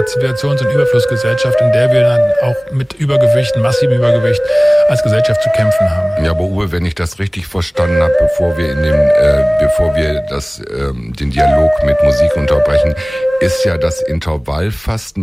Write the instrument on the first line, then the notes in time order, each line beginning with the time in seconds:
ney
Already playing: B4
0.22 C5
0.48 C5
0.75 B4
1.01 C5
1.54 D#5
1.80 D5
2.31 C5
3.10 D5
3.36 C5
3.61 C5
3.73 B4
3.90 C5
4.02 D5
4.12 C5
4.24 B4
4.37 C5
4.49 D5
4.89 D#5
5.45 E5
5.60 D#5
5.77 E5
5.92 D#5
7.76 C5
8.14 D5
8.34 D5
8.41 C5
8.66 C5
8.93 D5
9.31 D#5
11.38 F5
11.50 D#5
11.78 D5
12.29 C5
12.55 D5
12.81 C5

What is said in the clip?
Zivilisations- und Überflussgesellschaft, in der wir dann auch mit Übergewicht, massivem Übergewicht als Gesellschaft Gesellschaft zu kämpfen haben. Ja, aber Uwe, wenn ich das richtig verstanden habe, bevor wir in dem, äh, bevor wir das, ähm, den Dialog mit Musik unterbrechen, ist ja das Intervallfasten